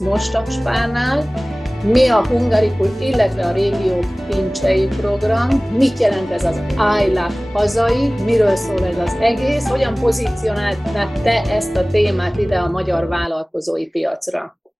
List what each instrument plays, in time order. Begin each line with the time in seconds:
Already playing: picked electric bass C2, felt piano C3 G3 B3 G4 A4 B4 G5 A5 B5, string section C3 G3 A3 E4 G4
0.02 closed hi-hat
0.15 felt piano A4 A5, snare
0.46 picked electric bass C2, steel-string acoustic guitar C4, closed hi-hat
0.62 closed hi-hat
0.75 picked electric bass D2, felt piano D3 F#3 A3 F#4 F#5, string section D3 F#3 F#4 A4, kick, closed hi-hat
1.05 steel-string acoustic guitar B3, closed hi-hat
1.21 closed hi-hat
1.34 felt piano E4 E5, snare
1.50 steel-string acoustic guitar D4
1.66 picked electric bass A1, kick, closed hi-hat
1.80 steel-string acoustic guitar D4, closed hi-hat
1.94 felt piano D4 D5, steel-string acoustic guitar E4, kick, closed hi-hat
2.11 closed hi-hat
2.24 picked electric bass F#1, steel-string acoustic guitar D4, kick, closed hi-hat
2.40 closed hi-hat
2.54 steel-string acoustic guitar B3, snare
2.69 closed hi-hat
2.83 picked electric bass G1, steel-string acoustic guitar A3, open hi-hat
2.99 closed hi-hat
3.13 picked electric bass A1, felt piano C3 G3 B3 F#4 F#5, string section C3 G3 E4 A4, kick, closed hi-hat
3.28 closed hi-hat
3.43 steel-string acoustic guitar D4, closed hi-hat
3.58 closed hi-hat
3.72 felt piano E4 E5, snare
3.88 steel-string acoustic guitar E4, closed hi-hat
4.03 picked electric bass E2, kick, closed hi-hat
4.17 steel-string acoustic guitar D4, closed hi-hat
4.31 felt piano C3 G3 B3 D4 D5, kick, closed hi-hat
4.61 picked electric bass C2, steel-string acoustic guitar B3, felt piano C4 C5, closed hi-hat
4.77 closed hi-hat
4.91 snare
5.21 picked electric bass F#1, steel-string acoustic guitar C4, closed hi-hat
5.37 closed hi-hat
5.50 picked electric bass G1, string section B2 D3 D4, felt piano E4 E5, kick, closed hi-hat
5.66 closed hi-hat
5.80 steel-string acoustic guitar B3, closed hi-hat
5.96 closed hi-hat
6.09 felt piano D4 D5, snare
6.26 steel-string acoustic guitar D4
6.40 picked electric bass D2, felt piano D3 G3 B3, kick, closed hi-hat
6.55 steel-string acoustic guitar D4, closed hi-hat
6.69 felt piano C4 C5, steel-string acoustic guitar E4, kick, closed hi-hat
6.99 picked electric bass B1, felt piano B3 B4, steel-string acoustic guitar D4, kick, closed hi-hat
7.15 closed hi-hat
7.29 steel-string acoustic guitar B3, snare
7.58 picked electric bass G1, steel-string acoustic guitar B3, closed hi-hat
7.75 closed hi-hat
7.88 picked electric bass A1, felt piano C3 G3 B3 B4 B5, string section C3 G3 A3 E4, kick, closed hi-hat
8.03 closed hi-hat
8.18 steel-string acoustic guitar D4, closed hi-hat
8.33 closed hi-hat
8.47 felt piano A4 A5, snare
8.63 steel-string acoustic guitar E4, closed hi-hat
8.78 picked electric bass E2, kick, closed hi-hat
8.92 steel-string acoustic guitar D4, closed hi-hat
9.06 felt piano C3 G3 B3 A4 A5, kick, closed hi-hat
9.37 picked electric bass C2, steel-string acoustic guitar B3, closed hi-hat
9.52 closed hi-hat
9.66 felt piano G4 G5, snare
9.82 closed hi-hat
9.96 picked electric bass C2, steel-string acoustic guitar C4, closed hi-hat
10.12 closed hi-hat
10.25 picked electric bass D2, string section D3 F#3 F#4 A4, felt piano F#4 F#5, kick, closed hi-hat
10.56 steel-string acoustic guitar B3, closed hi-hat
10.71 closed hi-hat
10.85 felt piano E4 E5, snare
11.01 steel-string acoustic guitar D4
11.14 picked electric bass A1, felt piano D3 F#3 A3 D4 D5, kick, closed hi-hat
11.30 steel-string acoustic guitar D4, closed hi-hat
11.44 felt piano D4 D5, steel-string acoustic guitar E4, kick, closed hi-hat
11.75 picked electric bass F#1, steel-string acoustic guitar D4, kick, closed hi-hat
11.90 closed hi-hat
12.05 steel-string acoustic guitar B3, snare
12.34 picked electric bass C2, steel-string acoustic guitar A3, mid tom
12.49 floor tom
12.64 picked electric bass D2
12.92 felt piano F#3 A3 D4 D5
13.09 picked electric bass C2